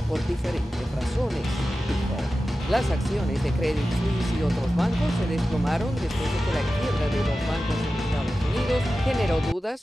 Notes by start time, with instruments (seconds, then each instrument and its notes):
0.14 picked electric bass D1, snare
0.21 kick
0.29 picked electric bass D1, kick, open hi-hat
0.43 picked electric bass D1, snare
0.57 picked electric bass D1, kick, open hi-hat
0.72 picked electric bass D1, snare
0.79 kick
0.86 picked electric bass D2, kick, open hi-hat
1.01 picked electric bass D1, snare
1.15 picked electric bass D1, kick, open hi-hat
1.30 picked electric bass C2, snare
1.37 kick
1.43 picked electric bass C2, overdriven electric guitar C3 G3 C4, kick, crash
1.59 picked electric bass C2, snare
1.72 picked electric bass C2, overdriven electric guitar C3 G3 C4, kick, open hi-hat
1.88 picked electric bass C2, snare
1.96 kick
2.02 picked electric bass G1, overdriven electric guitar C3 G3, kick, open hi-hat
2.18 picked electric bass C2, snare
2.31 picked electric bass C2, overdriven electric guitar C3 G3, kick, open hi-hat
2.47 picked electric bass C2, snare
2.54 kick
2.60 picked electric bass C2, overdriven electric guitar C3 G3 C4, kick, open hi-hat
2.77 picked electric bass C2, snare
2.90 picked electric bass C2, overdriven electric guitar C3 G3, kick, open hi-hat
3.05 picked electric bass C2, snare
3.12 kick
3.19 picked electric bass C2, overdriven electric guitar C3 G3, kick, open hi-hat
3.34 picked electric bass C2, snare
3.48 picked electric bass C2, overdriven electric guitar C3 G3, kick, open hi-hat
3.64 snare
3.70 kick
3.76 picked electric bass A#1, overdriven electric guitar A#2 F3 A#3, kick, open hi-hat
3.91 picked electric bass A#1, snare
4.05 picked electric bass A#1, overdriven electric guitar A#2 F3 A#3, kick, open hi-hat
4.20 picked electric bass A#1, snare
4.28 kick
4.34 picked electric bass F2, overdriven electric guitar A#2 F3, kick, open hi-hat
4.50 picked electric bass A#1, snare
4.63 picked electric bass A#1, overdriven electric guitar A#2 F3, kick, open hi-hat
4.79 picked electric bass A#1, snare
4.86 kick
4.92 picked electric bass A#1, overdriven electric guitar A#2 F3 A#3, kick, open hi-hat
5.08 picked electric bass A#1, snare
5.22 picked electric bass A#1, overdriven electric guitar A#2 F3, kick, open hi-hat
5.38 picked electric bass A#1, snare
5.44 kick
5.50 overdriven electric guitar A#2 F3, picked electric bass A#2, kick, open hi-hat
5.66 picked electric bass A#1, snare
5.80 picked electric bass F#1, overdriven electric guitar A#2 F3, kick, open hi-hat
5.97 snare
6.03 kick
6.09 picked electric bass G1, overdriven electric guitar G2 D3 G3, kick, crash
6.24 picked electric bass G1, lead electric guitar A4, snare
6.37 picked electric bass G1, overdriven electric guitar G2 D3 G3, lead electric guitar A#4, kick, crash
6.53 picked electric bass G1, lead electric guitar C5, snare
6.67 picked electric bass G1, overdriven electric guitar G2 D3 G3, lead electric guitar D5, kick, crash
6.83 picked electric bass G1, lead electric guitar D5, snare
6.96 picked electric bass G1, overdriven electric guitar G2 D3 G3, kick, crash
7.11 picked electric bass G1, snare
7.25 picked electric bass A1, overdriven electric guitar A2 E3 A3, lead electric guitar E5, kick, crash
7.40 picked electric bass A1, snare
7.53 picked electric bass A1, overdriven electric guitar A2 E3 A3, lead electric guitar C5, kick, crash
7.68 picked electric bass A1, lead electric guitar A4, snare
7.82 picked electric bass A1, overdriven electric guitar A2 E3 A3, lead electric guitar A4, kick, crash
7.98 picked electric bass A1, snare
8.11 picked electric bass F#1, overdriven electric guitar A2 E3 A3, kick, crash
8.28 picked electric bass G1, snare
8.41 picked electric bass G1, overdriven electric guitar G2 D3 G3, kick, crash
8.55 picked electric bass G1, lead electric guitar D5, snare
8.69 picked electric bass G1, overdriven electric guitar G2 D3 G3, lead electric guitar E5, kick, crash
8.84 picked electric bass G1, lead electric guitar F5, snare
8.98 picked electric bass G1, overdriven electric guitar G2 D3 G3, lead electric guitar G5, kick, crash
9.11 picked electric bass G1, lead electric guitar G5, snare
9.26 picked electric bass G1, overdriven electric guitar G2 D3 G3, kick, crash
9.43 picked electric bass G1, snare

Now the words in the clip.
por diferentes razones, dijo. Las acciones de Credit Suisse y otros bancos se desplomaron después de que la quiebra de dos bancos en Estados Unidos generó dudas